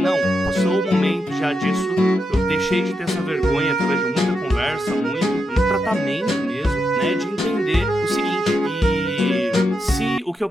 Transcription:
0.04 accordion C#5
0.23 steel-string acoustic guitar F#2
0.55 steel-string acoustic guitar F#3 A3 C#4 E4, accordion B4
0.85 accordion A4
0.90 steel-string acoustic guitar F#3 A3 C#4 E4, accordion A4
1.02 accordion G#4
1.27 steel-string acoustic guitar C#3, accordion F#4
1.61 steel-string acoustic guitar F#3 A3 C#4 E4
1.97 steel-string acoustic guitar F#3 A3 C#4 E4
2.18 accordion B4
2.33 steel-string acoustic guitar F#2, accordion A#4, kick, closed hi-hat
2.70 steel-string acoustic guitar F#3 A#3 C#4 F4, closed hi-hat
2.91 accordion F#4
3.07 steel-string acoustic guitar F#3 A#3 C#4 F4, accordion F4, snare, closed hi-hat
3.26 accordion F#4
3.43 steel-string acoustic guitar C#3, accordion A#4, kick, closed hi-hat
3.79 steel-string acoustic guitar F#3 A#3 C#4 F4, closed hi-hat
4.16 steel-string acoustic guitar F#3 A#3 C#4 F4, accordion G#4, snare, closed hi-hat
4.34 accordion F#4
4.50 steel-string acoustic guitar B2, accordion G#4, kick, closed hi-hat
4.86 steel-string acoustic guitar G#3 B3 C#4 D#4, closed hi-hat
5.04 accordion A#4
5.13 accordion B4
5.21 steel-string acoustic guitar G#3 B3 C#4 D#4, accordion G#4, snare, closed hi-hat
5.48 accordion A#4
5.56 steel-string acoustic guitar F#2, accordion B4, kick, closed hi-hat
5.83 accordion D#5
5.90 steel-string acoustic guitar G#3 B3 C#4 D#4, accordion C#5, closed hi-hat
6.21 accordion B4
6.26 steel-string acoustic guitar G#3 B3 C#4 D#4, accordion C#5, snare, closed hi-hat
6.46 accordion C#5
6.64 steel-string acoustic guitar C#3, accordion B4, kick, closed hi-hat
7.01 steel-string acoustic guitar G#3 B3 C#4 F4, closed hi-hat
7.19 accordion G#4
7.38 steel-string acoustic guitar G#3 B3 C#4 F4, accordion F4, snare, closed hi-hat
7.56 accordion F#4
7.74 steel-string acoustic guitar G#2, accordion G#4, kick, closed hi-hat
7.80 accordion A#4
7.88 accordion G#4
8.09 steel-string acoustic guitar G#3 B3 C#4 F4, closed hi-hat
8.46 steel-string acoustic guitar G#3 B3 C#4 F4, snare, closed hi-hat
8.64 accordion B4
8.82 steel-string acoustic guitar F#2, accordion A#4, kick, closed hi-hat
9.05 accordion B4
9.18 steel-string acoustic guitar F#3 A#3 C#4 F4, closed hi-hat
9.29 accordion C#5
9.53 steel-string acoustic guitar F#3 A#3 C#4 F4, accordion A#4, snare, closed hi-hat
9.70 accordion G#4
9.87 steel-string acoustic guitar C#3, accordion F#4, kick, closed hi-hat

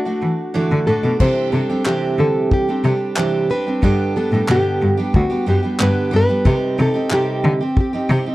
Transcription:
Already playing: nylon-string guitar F#4
0.05 steel-string acoustic guitar A3 D4 F#4 D5
0.22 cello E3
0.54 steel-string acoustic guitar D3 E3 A3 D4 F#4 D5
0.71 cello D3
0.87 cello A2, steel-string acoustic guitar A3 D4 F#4 D5, nylon-string guitar A4
1.03 cello B2, steel-string acoustic guitar A3 D4 F#4 D5
1.20 steel-string acoustic guitar C3 E3 G3 C4 D4 G4, cello C3, nylon-string guitar C5, kick, crash
1.52 cello C3, steel-string acoustic guitar G3 C4 D4 G4, nylon-string guitar A4
1.69 steel-string acoustic guitar G3 C4 D4 G4
1.85 steel-string acoustic guitar C3 E3 G3 C4 D4 G4, nylon-string guitar G4, clap
2.19 cello D3, nylon-string guitar A4
2.51 nylon-string guitar G4, kick
2.68 steel-string acoustic guitar G3 C4 D4 G4
2.84 cello C3, steel-string acoustic guitar G3 C4 D4 G4
3.16 steel-string acoustic guitar C3 E3 G3 C4 D4 G4, clap
3.50 steel-string acoustic guitar G3 C4 D4 G4, nylon-string guitar B4
3.66 steel-string acoustic guitar G3 C4 D4 G4
3.83 cello G2, steel-string acoustic guitar G2 D3 G3 B3 D4 G4, kick
4.16 steel-string acoustic guitar G3 B3 D4 G4, nylon-string guitar A4
4.32 cello A2, steel-string acoustic guitar G3 B3 D4 G4
4.48 steel-string acoustic guitar G2 D3 G3 B3 D4 G4, cello B2, nylon-string guitar G4, clap
4.82 cello G2
4.97 steel-string acoustic guitar G3 B3 D4 G4
5.14 cello D2, nylon-string guitar F#4, kick
5.30 steel-string acoustic guitar G3 B3 D4 G4
5.46 cello F#2, steel-string acoustic guitar G3 B3 D4 G4, nylon-string guitar G4
5.63 steel-string acoustic guitar G3 B3 D4 G4
5.79 steel-string acoustic guitar G2 D3 G3 B3 D4 G4, cello G2, nylon-string guitar B4, clap
6.11 cello G2, steel-string acoustic guitar G3 B3 D4 G4
6.16 nylon-string guitar B4
6.29 steel-string acoustic guitar G3 B3 D4 G4
6.45 steel-string acoustic guitar C3 G3 C4 D#4 G4, cello C3, kick
6.78 cello C3, steel-string acoustic guitar G3 C4 D#4 G4, nylon-string guitar A4
6.94 steel-string acoustic guitar C4 D#4 G4
7.10 steel-string acoustic guitar C3 G3 C4 D#4 G4, nylon-string guitar G4, clap
7.44 cello D3
7.61 steel-string acoustic guitar C4 G4
7.77 nylon-string guitar G4, kick
7.93 steel-string acoustic guitar C4 D#4 G4
8.10 cello C3, steel-string acoustic guitar G3 C4 D#4 G4
8.26 steel-string acoustic guitar C4 D#4 G4

